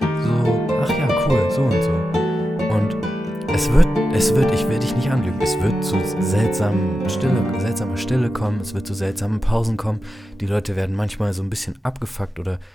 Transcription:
\new Staff \with { instrumentName = "Nylon-string guitar" } { \time 4/4 \key g \minor \tempo 4 = 59 << { <ees' g'>8 <f' a'>16 <a' c''>16 <g' bes'>16 <bes' d''>16 <a' c''>8 <a' cis''>8 <fis' a'>8 <a' cis''>8 <g' b'>8 | <g' bes'>8 <f' a'>8 <d' g'>4 <fis' a'>8 <g' bes'>8 <fis' a'>4 | <g, bes d' g' bes'>1 | } \\ { ees16 g16 a16 g16 bes16 g16 bes16 g16 e16 g16 a16 g16 a16 g16 a16 g16 | d16 g16 a16 g16 bes16 g16 bes16 g16 d16 fis16 g16 fis16 c'16 fis16 c'16 fis16 | r1 | } >> }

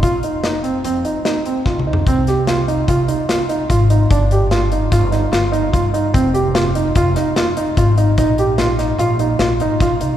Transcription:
<<
  \new Staff \with { instrumentName = "Grand piano" } { \time 5/4 \key c \minor \tempo 4 = 147 f'8 ees'8 ees'8 c'8 c'8 ees'8 ees'8 c'8 f'8 ees'8 | c'8 g'8 f'8 ees'8 f'8 ees'8 f'8 ees'8 f'8 ees'8 | d'8 g'8 f'8 ees'8 f'8 ees'8 f'8 ees'8 f'8 ees'8 | c'8 g'8 f'8 ees'8 f'8 ees'8 f'8 ees'8 f'8 ees'8 |
ees'8 g'8 f'8 ees'8 f'8 ees'8 f'8 ees'8 f'8 ees'8 | }
  \new Staff \with { instrumentName = "Upright bass" } { \clef bass \time 5/4 \key c \minor bes,,8 r4. f,8 r4. d,8 c,8 | c,2 c,8 r4. aes,,4 | g,,2 g,,4 g,,4 g,4 | f,,2 f,,8 r4. aes,,4 |
bes,,2 bes,,4 bes,,8 aes,,8 bes,,8 c,8 | }
  \new DrumStaff \with { instrumentName = "Drums" } \drummode { \time 5/4 <hh bd>8 hh8 <hh sn>8 hh8 hh8 hh8 <hh sn>8 hh8 \tuplet 3/2 { <bd sn>8 toml8 tomfh8 } | <hh bd>8 <hh sn>8 <hh sn>8 hh8 <hh bd>8 hh8 <hh sn>8 hh8 <hh bd>8 hh8 | <hh bd>8 hh8 <hh sn>8 hh8 <hh bd sn>8 <hh sn>8 <hh sn>8 hh8 <hh bd>8 hh8 | <hh bd>8 hh8 <hh sn>8 hh8 <hh bd>8 <hh sn>8 <hh sn>8 hh8 <hh bd>8 hh8 |
<hh bd>8 hh8 <hh sn>8 <hh sn>8 hh8 hh8 <hh sn>8 hh8 <hh bd sn>8 hh8 | }
>>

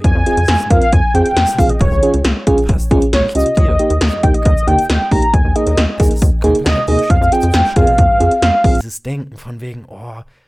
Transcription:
<<
  \new Staff \with { instrumentName = "Soft synth lead" } { \time 4/4 \key f \dorian \tempo 4 = 136 aes''4. f''16 f''16 aes''8 g''4 f''16 ees''16 | des''4 r2 des''8 ees''8~ | ees''4. g''16 ees''16 ees''8 g''4 bes''8 | aes''8 ees''4 r4. ees''8 ees''8 |
f''8 g''4 f''4. f''4 | }
  \new Staff \with { instrumentName = "FM electric piano" } { \time 4/4 \key f \dorian r8 <c' f' aes'>8 r8 <c' f' bes'>8 r8 <c' f' aes'>8 r8 <c' f' aes'>8 | r8 <des' f' aes'>8 r8 <des' f' aes'>8 r8 <des' f' aes'>8 r8 <des' f' g'>8 | r8 <bes ees' g'>8 r8 <bes ees' g'>8 r8 <bes ees' g'>8 r8 <bes ees' g'>8 | r8 <bes ees' aes'>8 r8 <bes ees' aes'>8 r8 <bes ees' aes'>8 r8 <bes ees' aes'>8 |
r8 <c' f' aes'>8 r8 <c' f' aes'>8 r8 <c' f' aes'>8 r8 <c' f' aes'>8 | }
  \new Staff \with { instrumentName = "Analog synth bass" } { \clef bass \time 4/4 \key f \dorian f,16 f,16 r16 f,16 f,16 r16 f,16 r16 f,16 r16 f,16 r16 f,16 r16 bes,,16 r16 | des,16 des,16 r16 des,16 des,16 r16 des,16 r16 des,16 r16 des,16 r16 des,16 r16 des,16 r16 | ees,16 ees,16 r16 ees,16 ees,16 r16 ees,16 r16 ees,16 r16 ees,16 r16 ees,16 r16 d,16 r16 | ees,16 ees,16 r16 ees,16 ees,16 r16 ees,16 r16 ees,16 r16 ees,16 r16 ees,16 r16 ees,16 r16 |
f,16 f,16 r16 f,16 f,16 r16 f,16 r16 f,16 r16 f,16 r16 f,16 r16 bes,,16 r16 | }
  \new DrumStaff \with { instrumentName = "Drums" } \drummode { \time 4/4 <hh bd>8 hh16 hh16 <hh sn>8 <hh bd>16 hh16 <hh bd>8 hh16 hh16 <hh sn>8 <hho bd>16 hh16 | <hh bd>8 hh16 hh16 <hh sn>8 <hh bd>16 hh16 <hh bd>8 <hh bd>16 hh16 <hh sn>8 hh16 hh16 | <hh bd>8 hh16 hh16 <hh sn>8 <hh bd>16 hh16 <hh bd>8 hh16 hh16 <hh sn>8 <hho bd>16 hh16 | <hh bd>8 hh16 hh16 <hh sn>8 <hh bd>16 hh16 <hh bd>8 hh16 hh16 <hh sn>8 hho16 hh16 |
<hh bd>8 hh16 hh16 <hh sn>8 <hh bd>16 hh16 <hh bd>8 hh16 hh16 <hh sn>8 <hho bd>16 hh16 | }
>>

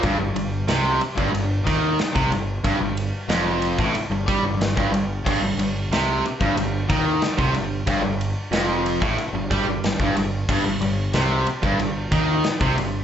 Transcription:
<<
  \new Staff \with { instrumentName = "Distorted electric guitar" } { \clef bass \time 4/4 \key c \dorian \tempo 4 = 92 g,16 g,16 g,8 c8 r16 g,16 g,8 ees8 r16 c16 g,8 | g,16 g,8 r16 f,8. a,16 r16 g,16 g16 g,16 g,16 g,16 g,8 | g,16 g,16 g,8 c8 r16 g,16 g,8 ees8 r16 c16 g,8 | g,16 g,8 r16 f,8. a,16 r16 g,16 g16 g,16 g,16 g,16 g,8 |
g,16 g,16 g,8 c8 r16 g,16 g,8 ees8 r16 c16 g,8 | }
  \new Staff \with { instrumentName = "Overdriven electric guitar" } { \clef bass \time 4/4 \key c \dorian g,16 g,16 g,8 c8 r16 g,16 g,8 ees8 r16 c16 g,8 | g,16 g,8 r16 f,8. a,16 r16 g,16 g16 g,16 g,16 g,16 g,8 | g,16 g,16 g,8 c8 r16 g,16 g,8 ees8 r16 c16 g,8 | g,16 g,8 r16 f,8. a,16 r16 g,16 g16 g,16 g,16 g,16 g,8 |
g,16 g,16 g,8 c8 r16 g,16 g,8 ees8 r16 c16 g,8 | }
  \new Staff \with { instrumentName = "Fingered electric bass" } { \clef bass \time 4/4 \key c \dorian g,,16 g,,16 g,,8 c,8 r16 g,,16 g,,8 ees,8 r16 c,16 g,,8 | g,,16 g,,8 r16 f,,8. a,,16 r16 g,,16 g,16 g,,16 g,,16 g,,16 g,,8 | g,,16 g,,16 g,,8 c,8 r16 g,,16 g,,8 ees,8 r16 c,16 g,,8 | g,,16 g,,8 r16 f,,8. a,,16 r16 g,,16 g,16 g,,16 g,,16 g,,16 g,,8 |
g,,16 g,,16 g,,8 c,8 r16 g,,16 g,,8 ees,8 r16 c,16 g,,8 | }
  \new DrumStaff \with { instrumentName = "Drums" } \drummode { \time 4/4 <bd cymr>8 cymr8 <cymr sn>8 cymr16 bd16 cymr8 <bd cymr sn>8 <cymr sn>16 bd16 cymr8 | <bd cymr>8 cymr8 <cymr sn>8 cymr16 bd16 cymr8 <bd cymr sn>8 <cymr sn>16 bd16 cymr8 | <cymc bd>8 cymr8 <cymr sn>8 cymr16 bd16 cymr8 <bd cymr>8 <cymr sn>16 bd16 cymr8 | <bd cymr>8 cymr8 <cymr sn>8 cymr16 bd16 cymr8 <bd cymr sn>8 <cymr sn>16 bd16 cymr8 |
<cymc bd>8 cymr8 <cymr sn>8 cymr16 bd16 cymr8 <bd cymr>8 <cymr sn>16 bd16 cymr8 | }
>>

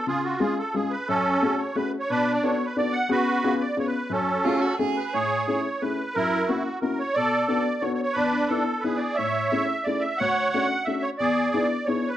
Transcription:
<<
  \new Staff \with { instrumentName = "Accordion" } { \time 3/4 \key fis \minor \tempo 4 = 178 << { gis'8 fis'8 gis'8 a'8 gis'8 b'8 | a'4. cis''8 \tuplet 3/2 { b'8. r16 cis''8 } | \tuplet 3/2 { b'4 d''8 cis''4 b'8 } d''8 fis''8 | b'4. d''8 cis''16 b'8. |
a'2 r8 b'8 | \key a \major cis''4 cis''4 b'4 | ais'4 fis'4 ais'8 cis''8 | d''4 d''4 \tuplet 3/2 { cis''8 cis''8 cis''8 } |
b'4 a'4 b'8 d''8 | e''4 e''4 d''8 e''8 | fis''4 fis''4 e''8 cis''8 | d''4 d''4 \tuplet 3/2 { cis''4 b'8 } | } \\ { eis'4. r4. | cis'4. r4. | d'4. r4. | fis'4. r4. |
cis'2 r4 | gis'4. r4. | e'4. r4. | a'4. r4. |
d'4. r8 gis'4 | cis''4. r4. | cis''4. r4. | gis'4. r4. | } >> }
  \new Staff \with { instrumentName = "Violin" } { \time 3/4 \key fis \minor r2. | r2. | r2. | r2. |
r4 eis'8 fis'8 gis'4 | \key a \major r2. | r2. | r2. |
r2. | r2. | r2. | r2. | }
  \new Staff \with { instrumentName = "Upright piano" } { \time 3/4 \key fis \minor cis4 <gis cis' eis' gis'>8 r8 <gis cis' eis' gis'>8 r8 | fis,4 <a cis' fis' gis'>8 r8 <a cis' fis' gis'>8 r8 | b,4 <b d' fis' a'>8 r8 <b d' fis' a'>8 r8 | <b cis' fis' gis'>4 <b cis' eis' gis'>8 r8 <b cis' eis' gis'>8 r8 |
fis,4 <a cis' fis' gis'>8 r8 <a cis' fis' gis'>8 r8 | \key a \major a,4 <a cis' e' gis'>8 r8 <a cis' e' gis'>8 r8 | fis,4 <ais cis' e' fis'>8 r8 <ais cis' e' fis'>8 r8 | b,4 <b d' fis' a'>8 r8 <b d' fis' a'>8 r8 |
e,4 <b d' e' a'>8 r8 <b d' e' gis'>8 r8 | a,4 <a cis' e' gis'>8 r8 <a cis' e' gis'>8 r8 | d,4 <a cis' d' fis'>8 r8 <a cis' d' fis'>8 r8 | e,4 <b d' e' gis'>8 r8 <b d' e' gis'>8 r8 | }
>>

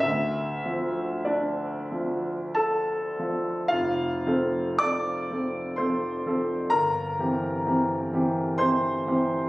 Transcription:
\new Staff \with { instrumentName = "Grand piano" } { \time 3/4 \key d \minor \tempo 4 = 62 << { e''4 d''4 <a' a''>4 | \key f \major <f' f''>4 <d'' d'''>4 <c'' c'''>4 | <bes' bes''>4. r8 <c'' c'''>4 | } \\ { d,8 f8 d'8 f4 f8 | f,,8 <f c' a'>8 <f c' a'>8 <f c' a'>8 <f c' a'>8 <f c' a'>8 | g,,8 <e c' g'>8 <e c' g'>8 <e c' g'>8 <e c' g'>8 <e c' g'>8 | } >> }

